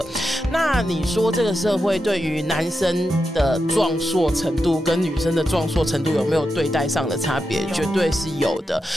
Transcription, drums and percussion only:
0.01 shaker soft
0.14 cross-stick medium
0.14 shaker medium
0.30 shaker soft
0.44 kick medium
0.58 shaker soft
0.73 kick medium
0.73 shaker medium
0.88 cross-stick soft
0.88 shaker soft
1.03 kick medium
1.03 shaker soft
1.18 shaker soft
1.33 cross-stick medium
1.33 shaker medium
1.47 shaker soft
1.77 shaker soft
1.92 shaker soft
2.07 shaker soft
2.37 shaker soft
2.50 cross-stick medium
2.50 shaker medium
2.66 shaker soft
2.80 shaker medium
2.95 shaker soft
3.10 shaker medium
3.24 cross-stick soft
3.24 shaker soft
3.40 kick medium
3.55 shaker soft
3.69 cross-stick medium
3.69 shaker medium
3.83 shaker soft
3.98 shaker soft
4.13 shaker soft
4.28 kick medium
4.28 shaker soft
4.42 shaker soft
4.57 kick medium
4.57 shaker soft
4.73 shaker soft
4.86 cross-stick loud
4.86 shaker medium
5.02 shaker soft
5.17 kick medium
5.31 shaker soft
5.46 kick medium
5.46 shaker medium
5.61 cross-stick soft
5.61 shaker soft
5.76 kick medium
5.91 shaker soft
6.06 cross-stick medium
6.06 shaker medium
6.20 shaker soft
6.50 shaker soft
6.65 shaker soft
6.80 shaker soft
7.10 shaker soft
7.23 cross-stick loud
7.23 shaker medium
7.39 shaker soft
7.53 shaker medium
7.68 shaker soft
7.83 shaker medium
7.97 cross-stick soft
7.97 shaker soft
8.12 kick medium
8.12 shaker soft
8.27 shaker soft
8.42 cross-stick medium
8.42 shaker medium

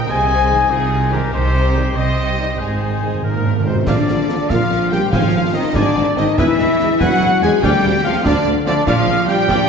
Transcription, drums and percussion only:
3.87 concert bass drum medium
3.87 snare medium
3.87 crash medium
4.08 snare medium
4.29 snare medium
4.50 concert bass drum medium
4.50 snare medium
4.71 snare medium
4.92 snare medium
5.13 concert bass drum medium
5.13 snare medium
5.75 concert bass drum medium
5.75 snare medium
6.17 snare medium
6.38 concert bass drum medium
6.38 snare medium
6.38 crash soft
6.59 snare medium
6.80 snare medium
7.01 concert bass drum medium
7.01 snare medium
7.21 snare medium
7.42 snare medium
7.63 concert bass drum loud
7.63 snare medium
8.26 concert bass drum medium
8.26 snare medium
8.67 snare medium
8.87 concert bass drum medium
8.87 snare medium
8.87 crash soft
9.08 snare medium
9.28 snare medium
9.49 concert bass drum medium
9.49 snare medium

